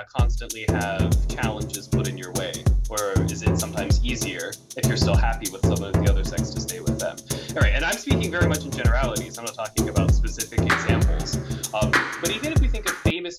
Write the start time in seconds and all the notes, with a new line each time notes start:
0.19 kick, shaker
0.37 shaker
0.50 shaker
0.68 low conga, shaker
0.81 shaker
0.99 low conga, shaker
1.12 kick, shaker
1.30 muted conga, shaker
1.43 high conga, shaker
1.60 high conga, shaker
1.74 shaker
1.92 high conga, shaker
2.05 shaker
2.23 shaker
2.35 muted conga, shaker
2.54 muted conga, shaker
2.66 kick, shaker
2.85 shaker
2.98 shaker
3.16 high conga, low conga, shaker
3.29 shaker
3.46 low conga, shaker
3.60 shaker
3.77 muted conga, high conga, shaker
3.90 kick, shaker
4.09 high conga, shaker
4.21 muted conga, shaker
4.40 shaker
4.53 shaker
4.71 shaker
4.83 muted conga, high conga, shaker
5.01 low conga, shaker
5.14 kick, shaker
5.33 shaker
5.45 shaker
5.63 low conga, shaker
5.76 shaker
5.94 low conga, shaker
6.07 kick, shaker
6.25 muted conga, shaker
6.38 high conga, shaker
6.56 high conga, shaker
6.69 shaker
6.87 high conga, shaker
7.00 shaker
7.18 shaker
7.30 muted conga, shaker
7.49 muted conga, shaker
7.61 kick, shaker
7.80 shaker
7.92 shaker
8.10 high conga, low conga, shaker
8.23 shaker
8.41 low conga, shaker
8.54 shaker
8.72 muted conga, high conga, shaker
8.85 kick, shaker
9.03 high conga, shaker
9.16 muted conga, shaker
9.34 shaker
9.47 shaker
9.65 shaker
9.78 muted conga, high conga, shaker
9.96 low conga, shaker
10.09 kick, shaker
10.27 shaker
10.40 shaker
10.58 low conga, shaker
10.71 clap, shaker
10.89 low conga, shaker
11.02 kick, shaker
11.20 muted conga, shaker
11.33 high conga, shaker
11.50 high conga, shaker
11.64 shaker
11.82 high conga, shaker
11.94 clap, shaker
12.13 shaker
12.25 muted conga, shaker
12.44 muted conga, shaker
12.56 kick, shaker
12.75 shaker
12.87 clap, shaker
13.05 high conga, low conga, shaker